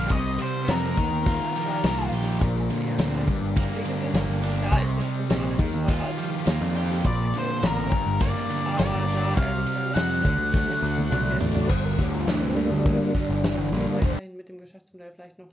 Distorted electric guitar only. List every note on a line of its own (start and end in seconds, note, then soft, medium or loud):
0.00 0.10 G2 medium
0.00 0.11 A#3 medium
0.00 0.11 D4 medium
0.10 0.67 C3 medium
0.39 0.97 G3 medium
0.69 0.97 C3 medium
0.98 2.42 D#3 medium
1.27 1.84 F4 medium
1.56 2.13 G4 medium
1.86 2.43 F4 medium
2.14 2.42 G4 medium
2.41 3.27 A#2 medium
2.71 2.97 D3 medium
2.98 3.28 D3 medium
3.28 4.73 G2 medium
3.56 4.13 A#3 medium
3.85 4.42 D4 medium
4.14 4.72 A#3 medium
4.43 4.72 D4 medium
4.71 5.29 C3 medium
5.00 5.59 G3 medium
5.30 5.58 C3 medium
5.58 7.04 D#3 medium
5.88 6.46 F4 medium
6.17 6.74 G4 medium
6.47 7.05 F4 medium
6.75 7.04 G4 medium
7.05 7.92 A#2 medium
7.34 7.62 D3 medium
7.63 7.92 D3 medium
7.92 9.37 G2 medium
8.21 8.77 A#3 medium
8.49 9.06 D4 medium
8.78 9.36 A#3 medium
9.07 9.37 D4 medium
9.36 9.95 C3 medium
9.66 10.24 G3 medium
9.96 10.24 C3 medium
10.25 11.69 D3 medium
10.54 11.11 A3 medium
10.83 11.39 D4 medium
11.13 11.70 A3 medium
11.41 11.70 D4 medium
11.70 11.96 G2 medium
11.70 11.96 D3 medium
11.98 12.24 G2 medium
11.98 12.25 D3 medium
12.27 12.53 G2 medium
12.27 12.54 E3 medium
12.56 12.82 G2 medium
12.56 12.83 D3 medium
12.85 13.11 G2 medium
12.85 13.12 D3 loud
13.14 13.40 G2 medium
13.14 13.40 D3 medium
13.43 13.69 G2 medium
13.43 13.69 E3 loud
13.73 13.99 G2 medium
13.73 13.99 D3 medium
14.02 14.19 G2 medium
14.02 14.19 D3 medium